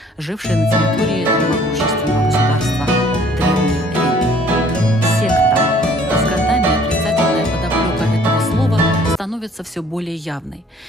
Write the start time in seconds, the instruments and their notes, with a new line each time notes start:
0.44 upright bass A1, steel-string acoustic guitar A2 E5
0.70 steel-string acoustic guitar E3 A3 C#4 E4 C#5, mandolin A3 E4 C#5 A5, five-string banjo A3 C#4 E4
0.86 steel-string acoustic guitar C#4 E4
0.98 upright bass E1, steel-string acoustic guitar E2 A4
1.25 steel-string acoustic guitar E3 A3 C#4 E4, mandolin A3 E4 C#5 A5, five-string banjo A3 C#4 E4
1.40 steel-string acoustic guitar C#4 E4 B4
1.52 upright bass D2, steel-string acoustic guitar D3 A4
1.79 upright bass F#1, steel-string acoustic guitar D3 A3 D4 F#4 G#4, mandolin A3 F#4 D5 F#5, five-string banjo A3 D4 F#4
2.07 upright bass G#1, steel-string acoustic guitar D3 F#4
2.33 upright bass A1, steel-string acoustic guitar C#3, mandolin A3 F#4 D5 F#5, five-string banjo A3 D4 F#4
2.60 upright bass B1, steel-string acoustic guitar B2 D#5
2.87 upright bass B1, steel-string acoustic guitar F#3 B3 D#4 F#4 B4, mandolin B3 F#4 D#5 B5, five-string banjo B3 D#4 F#4
3.14 upright bass C#2, steel-string acoustic guitar G#2 G#4
3.40 upright bass D#2, steel-string acoustic guitar F#2, mandolin B3 F#4 D#5 B5, five-string banjo B3 D#4 F#4
3.56 steel-string acoustic guitar A4
3.68 upright bass E2, steel-string acoustic guitar E2 G#4
3.93 steel-string acoustic guitar E3 G#3 B3 E4 F#4, mandolin B3 E4 B4 G#5, five-string banjo B3 E4
4.09 steel-string acoustic guitar B3 E4
4.21 upright bass B1, steel-string acoustic guitar B2 E4
4.47 steel-string acoustic guitar E3 G#3 B3 E4, mandolin B3 E4 B4 G#5, five-string banjo B3 E4
4.69 steel-string acoustic guitar B4
4.75 upright bass A1, steel-string acoustic guitar A2 C#5
5.01 steel-string acoustic guitar E3 A3 C#4 E4 E5, mandolin A3 E4 C#5 A5, five-string banjo A3 C#4 E4
5.29 upright bass E2, steel-string acoustic guitar B2 F#5
5.55 steel-string acoustic guitar C#3 E5, mandolin A3 E4 C#5 A5, five-string banjo A3 C#4 E4
5.83 upright bass D2, steel-string acoustic guitar D3 D5
5.98 steel-string acoustic guitar C#5
6.09 upright bass B1, steel-string acoustic guitar D3 A3 D4 F#4, mandolin A3 F#4 D5 F#5, five-string banjo A3 D4 F#4
6.25 steel-string acoustic guitar D5
6.36 upright bass C#2, steel-string acoustic guitar A2 F#5
6.63 upright bass D2, steel-string acoustic guitar D3 A3 D4 F#4, mandolin A3 F#4 D5 F#5, five-string banjo A3 D4 F#4
6.90 upright bass E2, steel-string acoustic guitar E2 E5
7.16 steel-string acoustic guitar D3 G#3 B3 E4 C#5, mandolin B3 E4 D5 G#5, five-string banjo B3 D4 E4
7.44 upright bass B1, steel-string acoustic guitar B2 B4
7.70 steel-string acoustic guitar D3 G#3 B3 E4 G#4, mandolin B3 E4 D5 G#5, five-string banjo B3 D4 E4
7.85 steel-string acoustic guitar B3 E4
7.98 upright bass A1, steel-string acoustic guitar A2 A4
8.23 steel-string acoustic guitar E3 A3 C#4 E4, mandolin A3 E4 C#5 A5, five-string banjo A3 C#4 E4
8.39 steel-string acoustic guitar C#4 E4
8.51 upright bass G#1, steel-string acoustic guitar E2
8.77 upright bass F#1, steel-string acoustic guitar E3 A3 C#4 E4, mandolin A3 E4 C#5 A5, five-string banjo A3 C#4 E4
8.94 steel-string acoustic guitar A4
9.04 steel-string acoustic guitar E2 B4, upright bass E2, five-string banjo E4